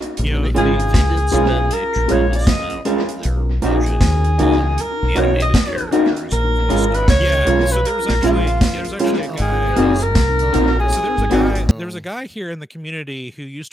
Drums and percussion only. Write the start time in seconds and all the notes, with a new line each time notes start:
0.02 closed hi-hat
0.17 closed hi-hat
0.56 closed hi-hat
0.80 closed hi-hat
0.94 kick, snare, closed hi-hat
1.17 closed hi-hat
1.32 closed hi-hat
1.71 closed hi-hat
2.09 closed hi-hat
2.33 closed hi-hat
2.47 kick, snare, closed hi-hat
2.70 closed hi-hat
2.85 closed hi-hat
3.09 closed hi-hat
3.23 closed hi-hat
3.62 closed hi-hat
3.86 closed hi-hat
4.01 kick, snare, closed hi-hat
4.24 closed hi-hat
4.39 closed hi-hat
4.78 closed hi-hat
5.16 closed hi-hat
5.40 closed hi-hat
5.54 kick, snare, closed hi-hat
5.78 closed hi-hat
5.92 closed hi-hat
6.17 closed hi-hat
6.31 closed hi-hat
6.70 closed hi-hat
6.94 closed hi-hat
7.08 kick, snare, closed hi-hat
7.32 closed hi-hat
7.47 closed hi-hat
7.85 closed hi-hat
8.09 snare
8.23 closed hi-hat
8.47 closed hi-hat
8.61 kick, snare, closed hi-hat
8.84 closed hi-hat
8.99 closed hi-hat
9.23 closed hi-hat
9.37 closed hi-hat
9.76 closed hi-hat
10.00 closed hi-hat
10.15 kick, snare, closed hi-hat
10.39 closed hi-hat
10.54 closed hi-hat
10.93 closed hi-hat
11.31 closed hi-hat
11.55 closed hi-hat